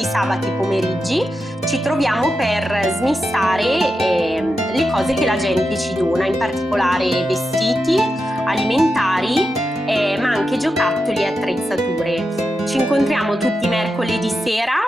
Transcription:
\new Staff \with { instrumentName = "Nylon-string guitar" } { \time 3/4 \key c \major \tempo 4 = 75 << { c''8 b'8 c''4 d''8. e''16~ | e''8 f''8 g''8. a''16 g''8. f''16 | e''8 d''8 e''4 r4 | \key a \minor c''8 e''8 a''8. g''16 a''8. g''16 |
f''4. e''8 a'8. b'16~ | b'8 c''8 d''8. e''16 c''8 a'8 | } \\ { a,16 c'16 e'16 c'16 e16 c'16 e'16 c'16 e16 c'16 b16 c'16 | f,16 a16 f'16 a16 a'16 a16 f'16 a16 a'16 a16 g16 a16 | e,16 c'16 g'16 c'16 c''16 c'16 g'16 c'16 c''16 c'16 b16 c'16 | c16 c'16 e'16 c'16 a16 c'16 e'16 c'16 a16 c'16 b16 c'16 |
d16 b16 f'16 b16 d'16 b16 f'16 b16 d'16 b16 a16 b16 | e16 gis16 e'16 gis16 gis'16 gis16 e'16 gis16 f16 a16 e'16 a16 | } >> }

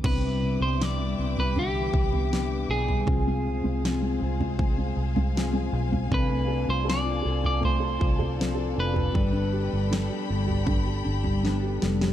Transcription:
<<
  \new Staff \with { instrumentName = "String section" } { \time 4/4 \key e \phrygian \tempo 4 = 79 << { <g'' d'''>1 | <f'' aes''>1~ | <f'' aes''>1 | <g'' b''>1 | } \\ { <b' e''>1 | <aes' c''>1 | <a' d''>1~ | <a' d''>1 | } >> }
  \new Staff \with { instrumentName = "Clean electric guitar" } { \time 4/4 \key e \phrygian b'8. c''16 d''8. b'16 g'4. aes'8~ | aes'2~ aes'8 r4. | b'8. c''16 d''8. d''16 c''4. b'8~ | b'2~ b'8 r4. | }
  \new Staff \with { instrumentName = "Steel-string acoustic guitar" } { \time 4/4 \key e \phrygian <c g b d' e'>4 <g b d' e'>8 <b d' e'>4. <g b d' e'>8 <b d' e'>8 | <c f c' f' aes'>4 <f c' f' aes'>8 <c' f' aes'>4. <f c' f' aes'>8 <c' f' aes'>8 | <c f c' d' a'>4 <f c' d' a'>8 <c' d' a'>4. <f c' d' a'>8 <c' d' a'>8 | <g b d' a'>4 <g b d' a'>8 <b d' a'>4. <g b d' a'>8 <b d' a'>8 | }
  \new Staff \with { instrumentName = "Upright piano" } { \time 4/4 \key e \phrygian c'16 g16 c16 g16 c16 g16 c16 g16 d16 e8 b4 g16 | c'16 aes16 c16 aes16 c16 aes16 c16 aes8 aes8 aes8 aes8 aes16 | c16 a16 a'16 f'16 a'16 f'16 a'16 f'16 a16 a'16 f'16 a'16 f'16 a'16 f'16 a'16 | g16 d'16 g'16 g16 d'16 g'16 g16 g'16 d'16 g'16 d'16 g16 d'16 g'16 g16 g'16 | }
  \new Staff \with { instrumentName = "Fingered electric bass" } { \clef bass \time 4/4 \key e \phrygian c,8. c,8. c,4 c,4 b,,8 | c,8. c,8. c,4 c,4 b,,8 | c,8. c,8. c,4 c,4 f,,8 | g,,8. g,,8 r16 g,,4 g,,4 f,,8 | }
  \new DrumStaff \with { instrumentName = "Drums" } \drummode { \time 4/4 <cymc bd tomfh>4 sn8. tomfh16 tomfh8 bd16 tomfh16 sn8. tomfh16 | <bd tomfh>4 sn8. tomfh16 <bd tomfh>8. tomfh16 sn8. tomfh16 | <bd tomfh>4 sn8. tomfh16 tomfh8 bd16 tomfh16 sn8. tomfh16 | <bd tomfh>4 sn8. tomfh16 <bd tomfh>8. tomfh16 sn8 sn16 sn16 | }
>>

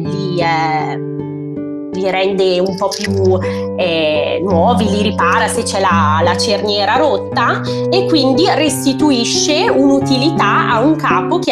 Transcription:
\new Staff \with { instrumentName = "Nylon-string guitar" } { \time 4/4 \key g \major \tempo 4 = 85 << { r8 a'4 r2 r8 | r8 b'4 r4 c''4 r8 | r8 b'4 r4 b'4 r8 | r8 g'4 r4 g'8 r8 fis'8 | } \\ { d4 g'8 a'8 d'8 a'8 g'8 a'8 | g,4 a'8 b'8 fis,4 b'8 c''8 | g,4 a'8 b'8 b,4 a'8 b'8 | c4 fis'8 g'8 cis8 a8 d8 c'8 | } >> }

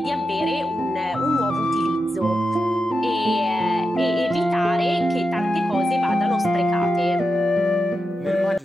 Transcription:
<<
  \new Staff \with { instrumentName = "Flute" } { \time 3/4 \key f \lydian \tempo 4 = 84 a''4. e'''8 d'''8 r8 | c'''4 a''4. e''8 | \key g \phrygian f''4. aes''8 g''4 | f''4 d''4. d''8 | }
  \new Staff \with { instrumentName = "Nylon-string guitar" } { \time 3/4 \key f \lydian f,8 e'8 c'8 c8 e8 c'8 | a,8 f'8 c'8 a8 f8 c'8 | \key g \phrygian f8 aes'8 c'8 aes8 c'8 aes8 | f8 g'8 b8 g8 b8 g8 | }
>>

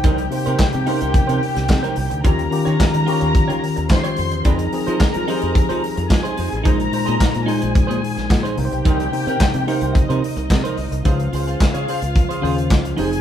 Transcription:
<<
  \new Staff \with { instrumentName = "Violin section" } { \time 4/4 \key des \lydian \tempo 4 = 109 <g' g''>1 | <bes' bes''>2. <c'' c'''>4 | <bes' bes''>2. <aes' aes''>4 | <bes' bes''>4. <aes' aes''>2 <g' g''>8~ |
<g' g''>2 <ees' ees''>2 | <f' f''>2.~ <f' f''>8 <aes' aes''>8 | }
  \new Staff \with { instrumentName = "Clean electric guitar" } { \time 4/4 \key des \lydian <ees' bes' c''>16 r8 <ees' bes' c''>16 r8 <ees' bes' c''>16 <ees' bes' c''>16 r16 <ees' bes' c''>16 r8. <ees' bes' c''>16 r8 | <f' g' des''>16 r8 <f' g' des''>16 r8 <f' g' des''>16 <f' g' des''>16 r16 <f' g' des''>16 r8. <f' g' des''>16 r8 | <ees' aes' c''>16 r8 <ees' aes' c''>16 r8 <ees' aes' c''>16 <ees' aes' c''>16 r16 <ees' aes' c''>16 r8. <ees' aes' c''>16 <ees' aes' c''>16 r16 | <ees' aes' c''>16 r8 <ees' aes' c''>16 r8 <ees' aes' c''>16 <ees' aes' c''>16 r16 <ees' aes' c''>16 r8. <ees' aes' c''>16 r8 |
<ees' bes' c''>16 r8 <ees' bes' c''>16 r8 <ees' bes' c''>16 <ees' bes' c''>16 r16 <ees' bes' c''>16 r8. <ees' bes' c''>16 r8 | <f' aes' c''>16 r16 <f' aes' c''>16 <f' aes' c''>16 r16 <f' aes' des''>16 <f' aes' c''>16 r8 <f' aes' c''>16 <f' aes' c''>16 r8. <ees' aes' c''>16 r16 | }
  \new Staff \with { instrumentName = "Tine electric piano" } { \time 4/4 \key des \lydian <c bes ees' c''>8 <c bes ees' c''>8 r8 <c bes des' ees' bes'>4~ <c bes des' ees' bes'>16 r4 r16 | <ees des' f' g'>8 <ees des' f' g'>8 r8 <ees des' f' g'>4~ <ees des' f' g'>16 r4 r16 | <f c' ees' aes'>8 <f c' ees' aes'>8 r8 <f c' ees' g' aes'>4~ <f c' ees' g' aes'>16 r4 r16 | <bes, aes ees' c''>8 <bes, aes ees' c''>8 r8 <bes, aes ees' c''>4~ <bes, aes ees' c''>16 r8. <c bes ees' bes' c''>8~ |
<c bes ees' bes' c''>8 <c bes ees' c''>8 r8 <c bes ees' c''>4~ <c bes ees' c''>16 r4 r16 | <des des' ees' f' c''>4~ <des des' ees' f' c''>16 r4 r16 <des des' f' c''>4 <f c' ees' g' aes'>8 | }
  \new Staff \with { instrumentName = "Fingered electric bass" } { \clef bass \time 4/4 \key des \lydian c,8 r16 c16 r16 c16 r16 c,16 r16 c16 r16 c,16 c16 r16 c,16 d,16 | ees,8 r16 ees16 r16 ees16 r16 ees,16 r16 ees16 r16 ees,16 ees16 r16 f,16 e,16 | f,8 r16 f16 r16 f16 r16 f,16 r16 f16 r16 f,16 f16 r16 f,16 a,,16 | bes,,8 r16 bes,16 r16 bes,16 r16 bes,,16 r16 bes,16 r16 bes,,16 bes,16 r16 c,16 b,,16 |
c,8 r16 c16 r16 c16 r16 c,16 r16 c16 r16 c,16 c16 r16 c,16 c,16 | des,8 des,8 r16 des16 r16 des,8 r16 ees,8 des,8 f,,8 | }
  \new DrumStaff \with { instrumentName = "Drums" } \drummode { \time 4/4 <hh bd>16 hh16 hho16 hh16 <hc hh bd sn>16 hh16 hho16 hh16 <hh bd>16 hh16 hho16 <hh sn>16 <hc hh bd sn>16 hh16 hho16 hh16 | <hh bd>16 hh16 hho16 hh16 <hc hh bd sn>16 hh16 hho16 hh16 <hh bd>16 hh16 hho16 hh16 <hc hh bd sn>16 hh16 hho16 hh16 | <hh bd>16 hh16 hho16 hh16 <hc hh bd sn>16 hh16 hho16 hh16 <hh bd>16 hh16 hho16 hh16 <hc hh bd sn>16 hh16 hho16 hh16 | <hh bd>16 hh16 hho16 hh16 <hc hh bd sn>16 hh16 hho16 hh16 <hh bd>16 hh16 hho16 <hh sn>16 <hc hh bd sn>16 hh16 hho16 hh16 |
<hh bd>16 hh16 hho16 hh16 <hc hh bd sn>16 hh16 hho16 hh16 <hh bd>16 hh16 hho16 hh16 <hc hh bd sn>16 hh16 hho16 hh16 | <hh bd>16 hh16 hho16 hh16 <hc hh bd sn>16 hh16 hho16 hh16 <hh bd>16 hh16 hho16 hh16 <hc hh bd sn>16 hh16 hho16 hh16 | }
>>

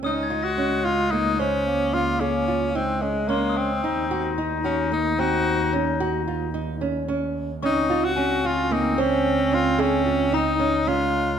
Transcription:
<<
  \new Staff \with { instrumentName = "Glockenspiel" } { \time 7/4 \key des \major \tempo 4 = 111 ees'''16 aes'''16 bes'''2. r2 r8 c'''16 ees'''8.~ | ees'''8. r1. r16 | des'''4 aes''2. r4 bes''2 | }
  \new Staff \with { instrumentName = "Nylon-string guitar" } { \time 7/4 \key des \major des'8 f'8 des'8 f'8 bes8 c''4 des'8 aes'8 f'8 ees'8 des'8 des'4 | ees'8 ges'8 ees'8 ges'8 bes8 c'4 des'8 ges'8 f'8 ees'8 des'8 des'4 | des'8 f'8 des'8 f'8 bes8 c''4 des'8 aes'8 f'8 ees'8 des'8 des'4 | }
  \new Staff \with { instrumentName = "Tenor saxophone" } { \time 7/4 \key des \major ees'8. ges'8. f'8 ees'8 des'4 f'8 des'4 c'8 aes8 bes8 c'8~ | c'4 r8 des'8 ees'8 ges'4 r2. r8 | ees'8. ges'8. f'8 ees'8 des'4 f'8 des'4 ees'4 f'4 | }
  \new Staff \with { instrumentName = "Clarinet" } { \time 7/4 \key des \major aes2. bes2 aes2 | ees'1.~ ees'8 r8 | c'1. aes4 | }
  \new Staff \with { instrumentName = "Double bass" } { \clef bass \time 7/4 \key des \major des,1.~ des,4 | ees,1.~ ees,4 | des,1.~ des,4 | }
>>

